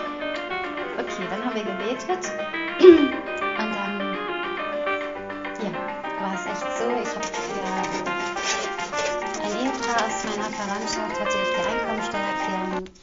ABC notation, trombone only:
X:1
M:4/4
L:1/8
Q:1/4=206
K:Gphr
V:1 name="Trombone"
z8 | z8 | z8 | z8 |
z6 z D- | [K:Cm] D E2 E D C2 F | D E F G E3 F- | F G2 G F D2 G |
E F G B G3 z | z2 E2 c c3 | B G F E4 D |]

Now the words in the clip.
Okay, dann haben wir gebetet und dann, ja, war es echt so, ich habe für ein Ehepaar aus meiner Verwandtschaft hatte ich die Einkommensteuererklärung